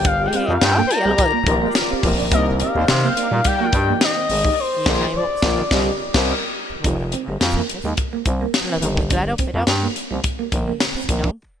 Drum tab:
CC |----------------|----------------|--x--------x----|----------------|
HH |x-x-x-x-x-x-x-o-|x-x-x-x-x-x-x-o-|----------------|x-x-x-x-x-x-x-x-|
SD |----o-------o---|----o-------o---|--o---o-o--o----|----o-------o---|
BD |o-------o-o---o-|o-------o-o----o|--o---o-o--o----|o-------o-o----o|

CC |----------------|
HH |x-x-x-x-x-x-x-x-|
SD |----o-------o---|
BD |o-o-----o-o---oo|